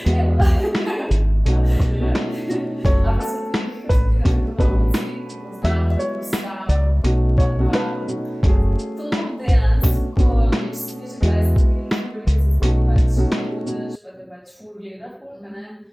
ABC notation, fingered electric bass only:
X:1
M:4/4
L:1/16
Q:"Swing 16ths" 1/4=86
K:Bdor
V:1 name="Fingered electric bass" clef=bass
E,,3 z3 G,,,2 B,,,2 B,,,2 z4 | F,,,2 z4 A,,,2 B,,, z A,,,2 z4 | E,,2 z4 C,,2 B,,,4 z4 | F,,,2 z4 A,,,2 B,,, z A,,,2 z4 |
E,,2 z4 C,,2 B,,,4 z4 |]